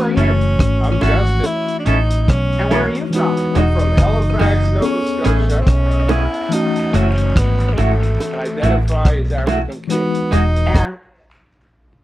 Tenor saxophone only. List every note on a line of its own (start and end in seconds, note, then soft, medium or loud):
0.17 1.05 C#4 loud
1.03 1.47 F#4 medium
1.46 1.79 E4 loud
1.79 1.87 D4 medium
1.85 2.22 D#4 medium
2.22 2.31 D#4 medium
2.30 2.95 C#4 medium
3.15 3.59 B3 medium
3.58 4.41 D#4 loud
4.42 4.80 D#4 medium
4.84 5.28 C#4 medium
5.27 5.50 A3 medium
5.51 5.61 A3 medium
5.61 5.70 C4 medium
5.69 6.13 C#4 medium
6.12 6.55 E4 medium
6.54 6.97 D#4 medium
6.96 7.40 C#4 medium
7.38 7.75 B3 medium
7.73 7.81 G#3 medium
7.80 8.64 A3 medium
9.91 10.35 B3 medium
10.34 10.85 D#4 loud